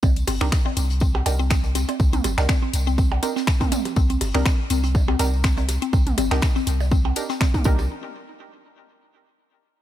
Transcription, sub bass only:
X:1
M:4/4
L:1/16
Q:"Swing 16ths" 1/4=122
K:Cm
V:1 name="Sub bass" clef=bass
C,,2 G,,, C,, z2 C,,4 C,,4- C,, z | C,,2 G,,, C,, z2 C,,4 z6 | C,,2 G,,, C,, z2 C,,4 C,,4- C,, z | C,,2 G,,, C,, z2 C,,4 z4 C,,2 |
z16 |]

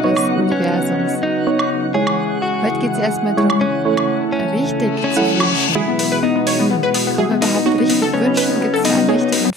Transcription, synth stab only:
X:1
M:4/4
L:1/16
Q:1/4=126
K:E
V:1 name="Synth stab"
[B,Dc]12 [B,Dc]4 | [G,Ec]12 [G,Ec]4 | [A,Ec]8- [A,Ec]3 [A,Ef] z4 | [G,Ff]12 [G,Fe]4 |
[B,Dc]12 [B,Dc]4 |]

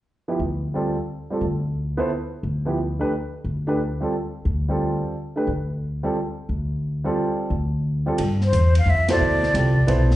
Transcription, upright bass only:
X:1
M:3/4
L:1/8
Q:"Swing" 1/4=177
K:Gmix
V:1 name="Upright bass" clef=bass
z2 D,,3 z | z2 D,,3 z | z2 D,,3 z | z2 D,,3 z |
z2 D,,3 z | z2 D,,3 z | z2 D,,3 z | z2 D,,3 z |
G,,2 E,,2 F,,2 | D,,2 C,,2 B,,,2 |]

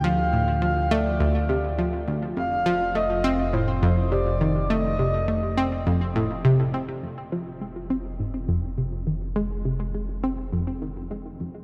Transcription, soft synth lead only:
X:1
M:4/4
L:1/8
Q:1/4=103
K:Fmix
V:1 name="Soft synth lead"
f2 f d3 z2 | f2 e2 c2 d2 | e4 z4 | [K:Fm] z8 |
z8 |]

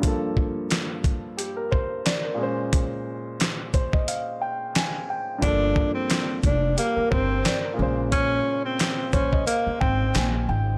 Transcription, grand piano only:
X:1
M:4/4
L:1/16
Q:"Swing 16ths" 1/4=89
K:Bblyd
V:1 name="Grand piano"
z8 G B c2 d B2 z | z6 c _e f2 g2 _a2 g2 | z8 G B c2 d B2 z | z6 c _e f2 g2 _a2 g2 |]
V:2 name="Grand piano" clef=bass
[G,,F,B,A]12- [G,,F,B,A]2 [B,,_A,_Dc]2- | [B,,_A,_Dc]12- [B,,A,Dc]2 z2 | [G,,F,B,A]12- [G,,F,B,A]2 [B,,_D,_A,c]2- | [B,,_D,_A,c]12- [B,,D,A,c]2 z2 |]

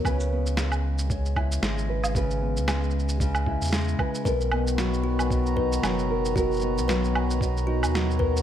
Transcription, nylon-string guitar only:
X:1
M:4/4
L:1/8
Q:"Swing 16ths" 1/4=114
K:B
V:1 name="Nylon-string guitar"
[C,B] B, G,2 C, E G, B | [C,B] B, G,2 C, E G, B | [B,,A] B, F,2 B,, D F, A | [B,,A] B, F,2 B,, D F, A |]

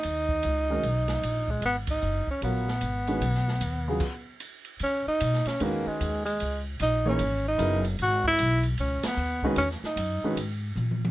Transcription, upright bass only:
X:1
M:4/4
L:1/8
Q:"Swing" 1/4=151
K:G#dor
V:1 name="Upright bass" clef=bass
D,,2 C,,2 B,,,2 A,,,2 | G,,,2 F,,, z A,,,2 G,,,2 | B,,,2 D,,2 z4 | [K:C#dor] C, z B,, z E,, z D,,2 |
C,,2 A,,,2 G,,,2 F,,,2 | G,,,2 B,,,2 C,, z D,,2 | E,, z F,, z G,,2 A,,2 |]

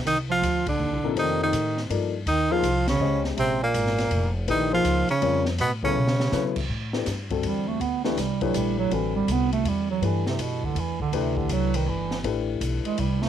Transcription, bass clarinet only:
X:1
M:3/4
L:1/8
Q:"Swing" 1/4=162
K:Eblyd
V:1 name="Bass clarinet" clef=bass
E, F,2 D,3 | E, E,3 z2 | E, F,2 _D,2 z | C, B,,4 z |
E, F,2 _D,2 z | =B,, ^C,4 z | [K:Dmix] z4 G, A, | B, A, G, F, G, F, |
E, G, B, A, G, F, | E, C, B,, D, E, D, | C, D, F, _E, =E,2 | z3 ^G, =G, A, |]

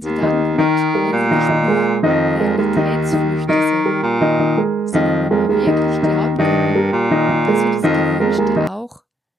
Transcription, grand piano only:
X:1
M:4/4
L:1/8
Q:1/4=166
K:Eb
V:1 name="Grand piano"
z [E,Ee]2 [E,Ee]2 [G,GB]2 [E,Ee] | [E,Ee] [A,AB]2 [E,Ee]2 [A,AB] [A,AB] [E,Ee]- | [E,Ee] [E,Ee]2 [E,Ee]2 [G,GB]2 [E,Ee] | [E,Ee] [A,AB]2 [E,Ee]2 [A,AB] [A,AB] [E,Ee]- |
[E,Ee] [E,Ee]2 [E,Ee]2 [G,GB]2 [E,Ee] | [E,Ee] [A,AB]2 [E,Ee]2 [A,AB] [A,AB] [E,Ee] |]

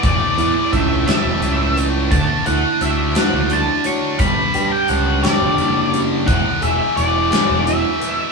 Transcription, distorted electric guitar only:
X:1
M:6/8
L:1/8
Q:3/8=58
K:Amix
V:1 name="Distorted electric guitar" clef=bass
[A,,E,A,]3 [A,,E,A,]3 | [D,A,D]3 [D,A,D]3 | [G,,D,G,]3 [G,,D,G,]3 | [E,,B,,E,]3 [E,,B,,E,]3 |]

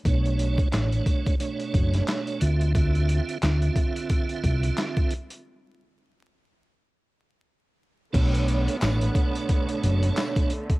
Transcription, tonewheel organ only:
X:1
M:4/4
L:1/8
Q:"Swing 16ths" 1/4=89
K:Bm
V:1 name="Tonewheel organ"
[B,,A,Dc]2 [B,,A,Dc]2 [B,,A,Dc]3 [D,=C=Fe] | [D,=C=Fe]2 [D,CFe]4- [D,CFe] z | z8 | [B,,A,Dc]2 [B,,A,Dc]4- [B,,A,Dc] z |]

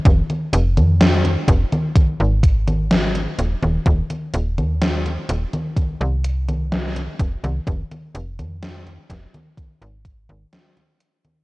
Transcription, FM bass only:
X:1
M:4/4
L:1/16
Q:1/4=63
K:Fdor
V:1 name="FM bass" clef=bass
F,,, z F,,, F,,3 F,,, z2 A,,,4- A,,, E,,, E,,, | E,,, z E,,, E,,3 E,,, z C,, C,,4- C,, F,,, C,, | F,,, z F,,, F,,3 F,,, z2 A,,,2 A,,, z4 |]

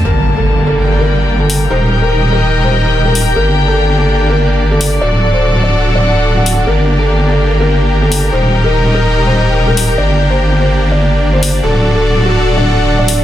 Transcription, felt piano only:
X:1
M:4/4
L:1/16
Q:"Swing 16ths" 1/4=145
K:Gm
V:1 name="Felt piano"
B2 z A2 z A2 z B3 z A2 z | c2 z B2 z B2 z c3 z B2 z | B2 z A2 z A2 z B3 z A2 z | d2 z c2 z d2 z d3 z ^f2 z |
B2 z A2 z A2 z B3 z A2 z | c2 z B2 z B2 z c3 z B2 z | d2 z c2 z c2 z d3 z c2 z | A2 z A2 z ^F2 z D3 z D2 z |]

